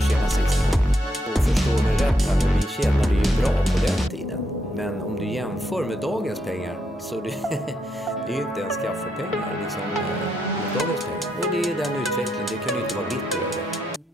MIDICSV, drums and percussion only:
0, 0, Header, 1, 2, 480
1, 0, Start_track
1, 0, Tempo, 419580
1, 832, Time_signature, 4, 2, 24, 8
1, 15969, End_track
2, 0, Start_track
2, 0, Title_t, "Drums"
2, 112, Note_on_c, 9, 42, 49
2, 226, Note_off_c, 9, 42, 0
2, 351, Note_on_c, 9, 42, 76
2, 466, Note_off_c, 9, 42, 0
2, 591, Note_on_c, 9, 46, 93
2, 706, Note_off_c, 9, 46, 0
2, 831, Note_on_c, 9, 36, 117
2, 831, Note_on_c, 9, 42, 79
2, 946, Note_off_c, 9, 36, 0
2, 946, Note_off_c, 9, 42, 0
2, 1071, Note_on_c, 9, 42, 55
2, 1186, Note_off_c, 9, 42, 0
2, 1311, Note_on_c, 9, 42, 81
2, 1426, Note_off_c, 9, 42, 0
2, 1551, Note_on_c, 9, 36, 103
2, 1551, Note_on_c, 9, 42, 52
2, 1666, Note_off_c, 9, 36, 0
2, 1666, Note_off_c, 9, 42, 0
2, 1672, Note_on_c, 9, 38, 36
2, 1786, Note_off_c, 9, 38, 0
2, 1791, Note_on_c, 9, 38, 120
2, 1791, Note_on_c, 9, 42, 80
2, 1906, Note_off_c, 9, 38, 0
2, 1906, Note_off_c, 9, 42, 0
2, 2032, Note_on_c, 9, 42, 54
2, 2146, Note_off_c, 9, 42, 0
2, 2271, Note_on_c, 9, 42, 81
2, 2386, Note_off_c, 9, 42, 0
2, 2392, Note_on_c, 9, 36, 60
2, 2506, Note_off_c, 9, 36, 0
2, 2511, Note_on_c, 9, 46, 97
2, 2626, Note_off_c, 9, 46, 0
2, 2751, Note_on_c, 9, 42, 82
2, 2866, Note_off_c, 9, 42, 0
2, 2992, Note_on_c, 9, 42, 57
2, 3106, Note_off_c, 9, 42, 0
2, 3231, Note_on_c, 9, 42, 83
2, 3345, Note_off_c, 9, 42, 0
2, 3471, Note_on_c, 9, 36, 62
2, 3471, Note_on_c, 9, 42, 56
2, 3586, Note_off_c, 9, 36, 0
2, 3586, Note_off_c, 9, 42, 0
2, 3711, Note_on_c, 9, 38, 124
2, 3711, Note_on_c, 9, 42, 87
2, 3826, Note_off_c, 9, 38, 0
2, 3826, Note_off_c, 9, 42, 0
2, 3951, Note_on_c, 9, 42, 53
2, 4066, Note_off_c, 9, 42, 0
2, 4191, Note_on_c, 9, 38, 62
2, 4191, Note_on_c, 9, 42, 82
2, 4305, Note_off_c, 9, 38, 0
2, 4305, Note_off_c, 9, 42, 0
2, 4312, Note_on_c, 9, 38, 63
2, 4426, Note_off_c, 9, 38, 0
2, 4431, Note_on_c, 9, 38, 87
2, 4431, Note_on_c, 9, 46, 97
2, 4545, Note_off_c, 9, 38, 0
2, 4545, Note_off_c, 9, 46, 0
2, 4552, Note_on_c, 9, 38, 86
2, 4666, Note_off_c, 9, 38, 0
2, 12352, Note_on_c, 9, 42, 79
2, 12466, Note_off_c, 9, 42, 0
2, 12592, Note_on_c, 9, 42, 54
2, 12706, Note_off_c, 9, 42, 0
2, 12832, Note_on_c, 9, 42, 82
2, 12946, Note_off_c, 9, 42, 0
2, 13072, Note_on_c, 9, 42, 54
2, 13187, Note_off_c, 9, 42, 0
2, 13312, Note_on_c, 9, 42, 79
2, 13427, Note_off_c, 9, 42, 0
2, 13552, Note_on_c, 9, 42, 51
2, 13666, Note_off_c, 9, 42, 0
2, 13792, Note_on_c, 9, 42, 79
2, 13906, Note_off_c, 9, 42, 0
2, 14032, Note_on_c, 9, 42, 54
2, 14146, Note_off_c, 9, 42, 0
2, 14272, Note_on_c, 9, 42, 84
2, 14386, Note_off_c, 9, 42, 0
2, 14512, Note_on_c, 9, 42, 54
2, 14626, Note_off_c, 9, 42, 0
2, 14752, Note_on_c, 9, 42, 82
2, 14866, Note_off_c, 9, 42, 0
2, 14991, Note_on_c, 9, 42, 54
2, 15106, Note_off_c, 9, 42, 0
2, 15231, Note_on_c, 9, 42, 86
2, 15346, Note_off_c, 9, 42, 0
2, 15471, Note_on_c, 9, 42, 54
2, 15586, Note_off_c, 9, 42, 0
2, 15711, Note_on_c, 9, 42, 80
2, 15825, Note_off_c, 9, 42, 0
2, 15969, End_track
0, 0, End_of_file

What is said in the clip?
tjänar 60 gånger mer. Och förstå mig rätt här nu, vi tjänade ju bra på den tiden. Men om du jämför med dagens pengar så det, det är ju inte ens kaffepengar liksom, eh, mot dagens pengar. Och det är den utvecklingen, det kan du inte vara bitter över.